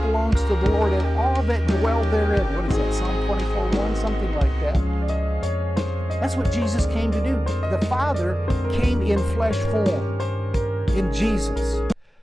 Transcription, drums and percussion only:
0, 0, Header, 1, 2, 480
1, 0, Start_track
1, 0, Key_signature, -5, "major"
1, 0, Tempo, 681044
1, 466, Time_signature, 6, 3, 24, 8
1, 8403, End_track
2, 0, Start_track
2, 0, Title_t, "Drums"
2, 226, Note_on_c, 9, 51, 58
2, 231, Note_on_c, 9, 36, 82
2, 297, Note_off_c, 9, 51, 0
2, 302, Note_off_c, 9, 36, 0
2, 464, Note_on_c, 9, 51, 65
2, 465, Note_on_c, 9, 36, 107
2, 535, Note_off_c, 9, 51, 0
2, 536, Note_off_c, 9, 36, 0
2, 703, Note_on_c, 9, 51, 43
2, 774, Note_off_c, 9, 51, 0
2, 954, Note_on_c, 9, 51, 61
2, 1024, Note_off_c, 9, 51, 0
2, 1187, Note_on_c, 9, 51, 74
2, 1190, Note_on_c, 9, 38, 116
2, 1257, Note_off_c, 9, 51, 0
2, 1260, Note_off_c, 9, 38, 0
2, 1432, Note_on_c, 9, 51, 39
2, 1502, Note_off_c, 9, 51, 0
2, 1671, Note_on_c, 9, 51, 56
2, 1672, Note_on_c, 9, 36, 93
2, 1742, Note_off_c, 9, 51, 0
2, 1743, Note_off_c, 9, 36, 0
2, 1907, Note_on_c, 9, 36, 104
2, 1909, Note_on_c, 9, 51, 70
2, 1978, Note_off_c, 9, 36, 0
2, 1979, Note_off_c, 9, 51, 0
2, 2149, Note_on_c, 9, 51, 39
2, 2220, Note_off_c, 9, 51, 0
2, 2392, Note_on_c, 9, 51, 58
2, 2397, Note_on_c, 9, 38, 33
2, 2463, Note_off_c, 9, 51, 0
2, 2467, Note_off_c, 9, 38, 0
2, 2625, Note_on_c, 9, 51, 75
2, 2628, Note_on_c, 9, 38, 119
2, 2695, Note_off_c, 9, 51, 0
2, 2698, Note_off_c, 9, 38, 0
2, 2868, Note_on_c, 9, 51, 41
2, 2939, Note_off_c, 9, 51, 0
2, 3110, Note_on_c, 9, 51, 61
2, 3111, Note_on_c, 9, 36, 86
2, 3180, Note_off_c, 9, 51, 0
2, 3181, Note_off_c, 9, 36, 0
2, 3346, Note_on_c, 9, 36, 93
2, 3349, Note_on_c, 9, 42, 65
2, 3417, Note_off_c, 9, 36, 0
2, 3419, Note_off_c, 9, 42, 0
2, 3583, Note_on_c, 9, 42, 43
2, 3654, Note_off_c, 9, 42, 0
2, 3828, Note_on_c, 9, 42, 61
2, 3898, Note_off_c, 9, 42, 0
2, 4066, Note_on_c, 9, 42, 79
2, 4069, Note_on_c, 9, 38, 98
2, 4137, Note_off_c, 9, 42, 0
2, 4139, Note_off_c, 9, 38, 0
2, 4305, Note_on_c, 9, 42, 40
2, 4376, Note_off_c, 9, 42, 0
2, 4546, Note_on_c, 9, 42, 61
2, 4549, Note_on_c, 9, 36, 76
2, 4616, Note_off_c, 9, 42, 0
2, 4619, Note_off_c, 9, 36, 0
2, 4784, Note_on_c, 9, 36, 86
2, 4785, Note_on_c, 9, 42, 71
2, 4855, Note_off_c, 9, 36, 0
2, 4855, Note_off_c, 9, 42, 0
2, 5021, Note_on_c, 9, 42, 42
2, 5091, Note_off_c, 9, 42, 0
2, 5269, Note_on_c, 9, 42, 59
2, 5273, Note_on_c, 9, 38, 31
2, 5339, Note_off_c, 9, 42, 0
2, 5344, Note_off_c, 9, 38, 0
2, 5509, Note_on_c, 9, 42, 77
2, 5511, Note_on_c, 9, 38, 101
2, 5579, Note_off_c, 9, 42, 0
2, 5582, Note_off_c, 9, 38, 0
2, 5753, Note_on_c, 9, 42, 41
2, 5823, Note_off_c, 9, 42, 0
2, 5992, Note_on_c, 9, 36, 73
2, 5992, Note_on_c, 9, 42, 65
2, 6063, Note_off_c, 9, 36, 0
2, 6063, Note_off_c, 9, 42, 0
2, 6227, Note_on_c, 9, 36, 90
2, 6229, Note_on_c, 9, 42, 72
2, 6297, Note_off_c, 9, 36, 0
2, 6300, Note_off_c, 9, 42, 0
2, 6467, Note_on_c, 9, 42, 42
2, 6537, Note_off_c, 9, 42, 0
2, 6715, Note_on_c, 9, 42, 62
2, 6786, Note_off_c, 9, 42, 0
2, 6949, Note_on_c, 9, 42, 77
2, 6952, Note_on_c, 9, 38, 107
2, 7019, Note_off_c, 9, 42, 0
2, 7022, Note_off_c, 9, 38, 0
2, 7189, Note_on_c, 9, 42, 42
2, 7260, Note_off_c, 9, 42, 0
2, 7430, Note_on_c, 9, 42, 66
2, 7431, Note_on_c, 9, 36, 79
2, 7501, Note_off_c, 9, 42, 0
2, 7502, Note_off_c, 9, 36, 0
2, 7667, Note_on_c, 9, 36, 86
2, 7669, Note_on_c, 9, 42, 73
2, 7737, Note_off_c, 9, 36, 0
2, 7739, Note_off_c, 9, 42, 0
2, 7904, Note_on_c, 9, 42, 45
2, 7975, Note_off_c, 9, 42, 0
2, 8153, Note_on_c, 9, 42, 66
2, 8224, Note_off_c, 9, 42, 0
2, 8403, End_track
0, 0, End_of_file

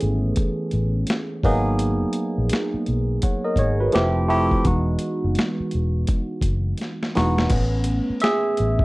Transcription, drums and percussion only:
0, 0, Header, 1, 2, 480
1, 0, Start_track
1, 0, Tempo, 714286
1, 1203, Time_signature, 4, 2, 24, 8
1, 5945, End_track
2, 0, Start_track
2, 0, Title_t, "Drums"
2, 4, Note_on_c, 9, 42, 57
2, 71, Note_off_c, 9, 42, 0
2, 241, Note_on_c, 9, 42, 81
2, 250, Note_on_c, 9, 36, 93
2, 308, Note_off_c, 9, 42, 0
2, 317, Note_off_c, 9, 36, 0
2, 479, Note_on_c, 9, 42, 58
2, 546, Note_off_c, 9, 42, 0
2, 717, Note_on_c, 9, 42, 79
2, 739, Note_on_c, 9, 38, 105
2, 785, Note_off_c, 9, 42, 0
2, 806, Note_off_c, 9, 38, 0
2, 964, Note_on_c, 9, 36, 97
2, 970, Note_on_c, 9, 46, 44
2, 1031, Note_off_c, 9, 36, 0
2, 1037, Note_off_c, 9, 46, 0
2, 1203, Note_on_c, 9, 42, 79
2, 1270, Note_off_c, 9, 42, 0
2, 1430, Note_on_c, 9, 42, 81
2, 1497, Note_off_c, 9, 42, 0
2, 1676, Note_on_c, 9, 42, 68
2, 1701, Note_on_c, 9, 38, 104
2, 1744, Note_off_c, 9, 42, 0
2, 1768, Note_off_c, 9, 38, 0
2, 1924, Note_on_c, 9, 42, 58
2, 1992, Note_off_c, 9, 42, 0
2, 2163, Note_on_c, 9, 42, 88
2, 2171, Note_on_c, 9, 36, 87
2, 2231, Note_off_c, 9, 42, 0
2, 2239, Note_off_c, 9, 36, 0
2, 2392, Note_on_c, 9, 36, 81
2, 2399, Note_on_c, 9, 42, 64
2, 2459, Note_off_c, 9, 36, 0
2, 2466, Note_off_c, 9, 42, 0
2, 2637, Note_on_c, 9, 42, 70
2, 2658, Note_on_c, 9, 38, 105
2, 2704, Note_off_c, 9, 42, 0
2, 2725, Note_off_c, 9, 38, 0
2, 2890, Note_on_c, 9, 46, 47
2, 2957, Note_off_c, 9, 46, 0
2, 3033, Note_on_c, 9, 36, 75
2, 3100, Note_off_c, 9, 36, 0
2, 3123, Note_on_c, 9, 42, 80
2, 3125, Note_on_c, 9, 36, 114
2, 3190, Note_off_c, 9, 42, 0
2, 3193, Note_off_c, 9, 36, 0
2, 3351, Note_on_c, 9, 42, 80
2, 3419, Note_off_c, 9, 42, 0
2, 3596, Note_on_c, 9, 42, 67
2, 3620, Note_on_c, 9, 38, 108
2, 3663, Note_off_c, 9, 42, 0
2, 3688, Note_off_c, 9, 38, 0
2, 3839, Note_on_c, 9, 42, 48
2, 3906, Note_off_c, 9, 42, 0
2, 4081, Note_on_c, 9, 42, 80
2, 4090, Note_on_c, 9, 36, 96
2, 4148, Note_off_c, 9, 42, 0
2, 4157, Note_off_c, 9, 36, 0
2, 4310, Note_on_c, 9, 36, 86
2, 4317, Note_on_c, 9, 42, 63
2, 4378, Note_off_c, 9, 36, 0
2, 4384, Note_off_c, 9, 42, 0
2, 4553, Note_on_c, 9, 42, 68
2, 4579, Note_on_c, 9, 38, 52
2, 4620, Note_off_c, 9, 42, 0
2, 4646, Note_off_c, 9, 38, 0
2, 4722, Note_on_c, 9, 38, 58
2, 4789, Note_off_c, 9, 38, 0
2, 4806, Note_on_c, 9, 46, 48
2, 4819, Note_on_c, 9, 38, 89
2, 4873, Note_off_c, 9, 46, 0
2, 4886, Note_off_c, 9, 38, 0
2, 4962, Note_on_c, 9, 38, 83
2, 5029, Note_off_c, 9, 38, 0
2, 5037, Note_on_c, 9, 42, 76
2, 5039, Note_on_c, 9, 49, 106
2, 5043, Note_on_c, 9, 36, 110
2, 5105, Note_off_c, 9, 42, 0
2, 5106, Note_off_c, 9, 49, 0
2, 5110, Note_off_c, 9, 36, 0
2, 5268, Note_on_c, 9, 42, 80
2, 5335, Note_off_c, 9, 42, 0
2, 5512, Note_on_c, 9, 42, 70
2, 5537, Note_on_c, 9, 38, 117
2, 5580, Note_off_c, 9, 42, 0
2, 5604, Note_off_c, 9, 38, 0
2, 5761, Note_on_c, 9, 42, 60
2, 5828, Note_off_c, 9, 42, 0
2, 5908, Note_on_c, 9, 36, 98
2, 5945, Note_off_c, 9, 36, 0
2, 5945, End_track
0, 0, End_of_file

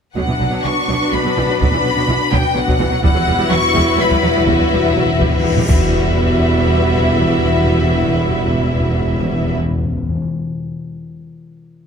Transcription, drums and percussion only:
0, 0, Header, 1, 2, 480
1, 0, Start_track
1, 0, Key_signature, 1, "minor"
1, 0, Tempo, 480384
1, 169, Time_signature, 3, 2, 24, 8
1, 11852, End_track
2, 0, Start_track
2, 0, Title_t, "Taiko and cinematic ensemble drums"
2, 171, Note_on_c, 9, 41, 46
2, 271, Note_off_c, 9, 41, 0
2, 901, Note_on_c, 9, 41, 30
2, 1001, Note_off_c, 9, 41, 0
2, 1613, Note_on_c, 9, 41, 78
2, 1713, Note_off_c, 9, 41, 0
2, 2329, Note_on_c, 9, 41, 66
2, 2429, Note_off_c, 9, 41, 0
2, 2684, Note_on_c, 9, 41, 63
2, 2784, Note_off_c, 9, 41, 0
2, 3044, Note_on_c, 9, 41, 80
2, 3144, Note_off_c, 9, 41, 0
2, 3754, Note_on_c, 9, 41, 69
2, 3854, Note_off_c, 9, 41, 0
2, 4108, Note_on_c, 9, 41, 66
2, 4208, Note_off_c, 9, 41, 0
2, 4468, Note_on_c, 9, 41, 85
2, 4567, Note_off_c, 9, 41, 0
2, 5206, Note_on_c, 9, 41, 67
2, 5306, Note_off_c, 9, 41, 0
2, 5569, Note_on_c, 9, 45, 74
2, 5668, Note_off_c, 9, 45, 0
2, 5691, Note_on_c, 9, 41, 81
2, 5791, Note_off_c, 9, 41, 0
2, 11852, End_track
0, 0, End_of_file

